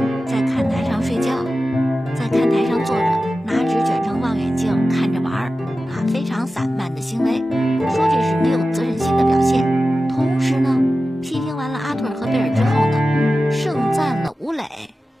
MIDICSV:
0, 0, Header, 1, 4, 480
1, 0, Start_track
1, 0, Key_signature, -1, "major"
1, 0, Tempo, 586510
1, 1413, Time_signature, 4, 2, 24, 8
1, 2859, Tempo, 606061
1, 4299, Tempo, 621118
1, 5275, Key_signature, 0, "major"
1, 6219, Tempo, 594648
1, 11450, End_track
2, 0, Start_track
2, 0, Title_t, "Twelve-string acoustic guitar"
2, 0, Program_c, 0, 25
2, 0, Note_on_c, 0, 65, 74
2, 204, Note_off_c, 0, 65, 0
2, 217, Note_on_c, 0, 64, 75
2, 463, Note_off_c, 0, 64, 0
2, 473, Note_on_c, 0, 61, 73
2, 520, Note_off_c, 0, 61, 0
2, 526, Note_on_c, 0, 60, 61
2, 573, Note_off_c, 0, 60, 0
2, 577, Note_on_c, 0, 61, 68
2, 704, Note_off_c, 0, 61, 0
2, 704, Note_on_c, 0, 64, 81
2, 750, Note_off_c, 0, 64, 0
2, 765, Note_on_c, 0, 65, 66
2, 812, Note_off_c, 0, 65, 0
2, 816, Note_on_c, 0, 64, 75
2, 931, Note_off_c, 0, 64, 0
2, 954, Note_on_c, 0, 65, 82
2, 1167, Note_off_c, 0, 65, 0
2, 1194, Note_on_c, 0, 64, 76
2, 1632, Note_off_c, 0, 64, 0
2, 1686, Note_on_c, 0, 65, 72
2, 1895, Note_off_c, 0, 65, 0
2, 1915, Note_on_c, 0, 67, 75
2, 2151, Note_off_c, 0, 67, 0
2, 2161, Note_on_c, 0, 67, 81
2, 2199, Note_off_c, 0, 67, 0
2, 2224, Note_on_c, 0, 69, 75
2, 2261, Note_off_c, 0, 69, 0
2, 2290, Note_on_c, 0, 67, 91
2, 2389, Note_off_c, 0, 67, 0
2, 2418, Note_on_c, 0, 69, 83
2, 2621, Note_off_c, 0, 69, 0
2, 2641, Note_on_c, 0, 69, 94
2, 2703, Note_off_c, 0, 69, 0
2, 2898, Note_on_c, 0, 67, 82
2, 3327, Note_off_c, 0, 67, 0
2, 3373, Note_on_c, 0, 65, 68
2, 4483, Note_off_c, 0, 65, 0
2, 4511, Note_on_c, 0, 67, 53
2, 4573, Note_off_c, 0, 67, 0
2, 4576, Note_on_c, 0, 65, 62
2, 4646, Note_off_c, 0, 65, 0
2, 4655, Note_on_c, 0, 64, 61
2, 4723, Note_off_c, 0, 64, 0
2, 4728, Note_on_c, 0, 65, 44
2, 4796, Note_off_c, 0, 65, 0
2, 6000, Note_on_c, 0, 64, 82
2, 6219, Note_off_c, 0, 64, 0
2, 6222, Note_on_c, 0, 69, 85
2, 6275, Note_off_c, 0, 69, 0
2, 6278, Note_on_c, 0, 67, 76
2, 6332, Note_off_c, 0, 67, 0
2, 6336, Note_on_c, 0, 69, 96
2, 7190, Note_off_c, 0, 69, 0
2, 7193, Note_on_c, 0, 67, 83
2, 8162, Note_on_c, 0, 65, 73
2, 8169, Note_off_c, 0, 67, 0
2, 8829, Note_off_c, 0, 65, 0
2, 9827, Note_on_c, 0, 64, 91
2, 10063, Note_off_c, 0, 64, 0
2, 10073, Note_on_c, 0, 69, 94
2, 10996, Note_off_c, 0, 69, 0
2, 11021, Note_on_c, 0, 67, 77
2, 11450, Note_off_c, 0, 67, 0
2, 11450, End_track
3, 0, Start_track
3, 0, Title_t, "Nylon-string guitar"
3, 0, Program_c, 1, 24
3, 0, Note_on_c, 1, 58, 43
3, 0, Note_on_c, 1, 60, 45
3, 355, Note_off_c, 1, 58, 0
3, 360, Note_off_c, 1, 60, 0
3, 454, Note_on_c, 1, 41, 56
3, 918, Note_off_c, 1, 41, 0
3, 930, Note_on_c, 1, 58, 41
3, 935, Note_on_c, 1, 60, 40
3, 1316, Note_off_c, 1, 58, 0
3, 1318, Note_off_c, 1, 60, 0
3, 1410, Note_on_c, 1, 48, 64
3, 1879, Note_off_c, 1, 48, 0
3, 1887, Note_on_c, 1, 58, 47
3, 1891, Note_on_c, 1, 60, 46
3, 1896, Note_on_c, 1, 64, 54
3, 2273, Note_off_c, 1, 58, 0
3, 2274, Note_off_c, 1, 60, 0
3, 2278, Note_off_c, 1, 64, 0
3, 2370, Note_on_c, 1, 43, 67
3, 2842, Note_off_c, 1, 43, 0
3, 2860, Note_on_c, 1, 58, 44
3, 2864, Note_on_c, 1, 60, 42
3, 2866, Note_on_c, 1, 64, 52
3, 3244, Note_off_c, 1, 58, 0
3, 3246, Note_off_c, 1, 60, 0
3, 3247, Note_off_c, 1, 64, 0
3, 3339, Note_on_c, 1, 41, 59
3, 3800, Note_off_c, 1, 41, 0
3, 3807, Note_on_c, 1, 53, 44
3, 3813, Note_on_c, 1, 57, 45
3, 3815, Note_on_c, 1, 55, 43
3, 4199, Note_off_c, 1, 53, 0
3, 4200, Note_off_c, 1, 55, 0
3, 4200, Note_off_c, 1, 57, 0
3, 4303, Note_on_c, 1, 48, 50
3, 4778, Note_off_c, 1, 48, 0
3, 4791, Note_on_c, 1, 53, 36
3, 4797, Note_on_c, 1, 57, 43
3, 4798, Note_on_c, 1, 55, 35
3, 5179, Note_off_c, 1, 53, 0
3, 5181, Note_off_c, 1, 55, 0
3, 5182, Note_off_c, 1, 57, 0
3, 5273, Note_on_c, 1, 48, 53
3, 5733, Note_off_c, 1, 48, 0
3, 5747, Note_on_c, 1, 57, 44
3, 5751, Note_on_c, 1, 64, 47
3, 5753, Note_on_c, 1, 60, 40
3, 6124, Note_off_c, 1, 57, 0
3, 6125, Note_off_c, 1, 60, 0
3, 6126, Note_off_c, 1, 64, 0
3, 6222, Note_on_c, 1, 43, 61
3, 6692, Note_off_c, 1, 43, 0
3, 6699, Note_on_c, 1, 57, 44
3, 6706, Note_on_c, 1, 60, 38
3, 6709, Note_on_c, 1, 64, 47
3, 7085, Note_off_c, 1, 57, 0
3, 7087, Note_off_c, 1, 60, 0
3, 7090, Note_off_c, 1, 64, 0
3, 7190, Note_on_c, 1, 41, 64
3, 7643, Note_on_c, 1, 53, 49
3, 7647, Note_off_c, 1, 41, 0
3, 7652, Note_on_c, 1, 55, 44
3, 7653, Note_on_c, 1, 60, 55
3, 8031, Note_off_c, 1, 53, 0
3, 8036, Note_off_c, 1, 60, 0
3, 8037, Note_off_c, 1, 55, 0
3, 8133, Note_on_c, 1, 48, 67
3, 8596, Note_off_c, 1, 48, 0
3, 8605, Note_on_c, 1, 53, 46
3, 8609, Note_on_c, 1, 55, 39
3, 8610, Note_on_c, 1, 60, 51
3, 8986, Note_off_c, 1, 53, 0
3, 8988, Note_off_c, 1, 60, 0
3, 8989, Note_off_c, 1, 55, 0
3, 9079, Note_on_c, 1, 50, 63
3, 9542, Note_off_c, 1, 50, 0
3, 9553, Note_on_c, 1, 55, 52
3, 9556, Note_on_c, 1, 57, 47
3, 9557, Note_on_c, 1, 62, 62
3, 9942, Note_off_c, 1, 55, 0
3, 9943, Note_off_c, 1, 57, 0
3, 9945, Note_off_c, 1, 62, 0
3, 10046, Note_on_c, 1, 45, 65
3, 10517, Note_off_c, 1, 45, 0
3, 10526, Note_on_c, 1, 55, 43
3, 10530, Note_on_c, 1, 57, 43
3, 10536, Note_on_c, 1, 62, 49
3, 10914, Note_off_c, 1, 55, 0
3, 10916, Note_off_c, 1, 57, 0
3, 10920, Note_off_c, 1, 62, 0
3, 11018, Note_on_c, 1, 48, 55
3, 11450, Note_off_c, 1, 48, 0
3, 11450, End_track
4, 0, Start_track
4, 0, Title_t, "Cello"
4, 0, Program_c, 2, 42
4, 0, Note_on_c, 2, 49, 66
4, 195, Note_off_c, 2, 49, 0
4, 220, Note_on_c, 2, 48, 70
4, 440, Note_off_c, 2, 48, 0
4, 460, Note_on_c, 2, 46, 64
4, 509, Note_off_c, 2, 46, 0
4, 525, Note_on_c, 2, 45, 56
4, 569, Note_off_c, 2, 45, 0
4, 581, Note_on_c, 2, 46, 65
4, 694, Note_off_c, 2, 46, 0
4, 699, Note_on_c, 2, 48, 61
4, 748, Note_off_c, 2, 48, 0
4, 762, Note_on_c, 2, 49, 52
4, 800, Note_off_c, 2, 49, 0
4, 805, Note_on_c, 2, 48, 62
4, 925, Note_off_c, 2, 48, 0
4, 938, Note_on_c, 2, 49, 61
4, 1159, Note_off_c, 2, 49, 0
4, 1176, Note_on_c, 2, 48, 61
4, 1623, Note_off_c, 2, 48, 0
4, 1660, Note_on_c, 2, 50, 66
4, 1881, Note_off_c, 2, 50, 0
4, 1901, Note_on_c, 2, 52, 71
4, 2121, Note_off_c, 2, 52, 0
4, 2147, Note_on_c, 2, 52, 74
4, 2192, Note_off_c, 2, 52, 0
4, 2199, Note_on_c, 2, 53, 59
4, 2245, Note_off_c, 2, 53, 0
4, 2250, Note_on_c, 2, 52, 74
4, 2367, Note_off_c, 2, 52, 0
4, 2372, Note_on_c, 2, 52, 73
4, 2596, Note_off_c, 2, 52, 0
4, 2615, Note_on_c, 2, 53, 68
4, 2725, Note_off_c, 2, 53, 0
4, 2855, Note_on_c, 2, 52, 67
4, 3306, Note_off_c, 2, 52, 0
4, 3340, Note_on_c, 2, 48, 72
4, 4467, Note_off_c, 2, 48, 0
4, 4503, Note_on_c, 2, 52, 47
4, 4568, Note_off_c, 2, 52, 0
4, 4576, Note_on_c, 2, 50, 46
4, 4639, Note_off_c, 2, 50, 0
4, 4643, Note_on_c, 2, 48, 45
4, 4712, Note_off_c, 2, 48, 0
4, 4718, Note_on_c, 2, 50, 47
4, 4786, Note_off_c, 2, 50, 0
4, 5994, Note_on_c, 2, 48, 73
4, 6207, Note_off_c, 2, 48, 0
4, 6223, Note_on_c, 2, 52, 79
4, 6270, Note_off_c, 2, 52, 0
4, 6275, Note_on_c, 2, 52, 70
4, 6312, Note_off_c, 2, 52, 0
4, 6317, Note_on_c, 2, 52, 88
4, 7145, Note_off_c, 2, 52, 0
4, 7181, Note_on_c, 2, 48, 84
4, 8101, Note_off_c, 2, 48, 0
4, 8136, Note_on_c, 2, 48, 76
4, 8816, Note_off_c, 2, 48, 0
4, 9789, Note_on_c, 2, 48, 79
4, 10020, Note_off_c, 2, 48, 0
4, 10034, Note_on_c, 2, 50, 98
4, 10976, Note_off_c, 2, 50, 0
4, 10997, Note_on_c, 2, 52, 79
4, 11450, Note_off_c, 2, 52, 0
4, 11450, End_track
0, 0, End_of_file